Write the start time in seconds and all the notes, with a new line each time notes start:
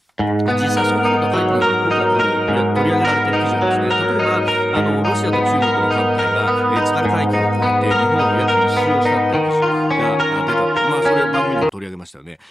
0.19 G#2
0.48 B3
0.77 A#4
1.05 D#4
1.34 F#3
1.62 A#4
1.91 D#4
2.20 A#4
2.48 G#2
2.76 B3
3.05 A#4
3.33 D#4
3.62 F#3
3.91 A#4
4.19 D#4
4.48 A#4
4.76 G#2
5.05 D#4
5.33 B3
5.62 A#4
5.91 D#4
6.19 A#4
6.48 B3
6.76 D#4
7.05 G#2
7.33 D#4
7.62 B3
7.91 A#4
8.19 D#4
8.48 A#4
8.77 B3
9.05 D#4
9.34 D#3
9.62 F4
9.91 C#4
10.20 A#4
10.48 F4
10.77 A#4
11.05 C#4
11.34 F4
11.62 D#3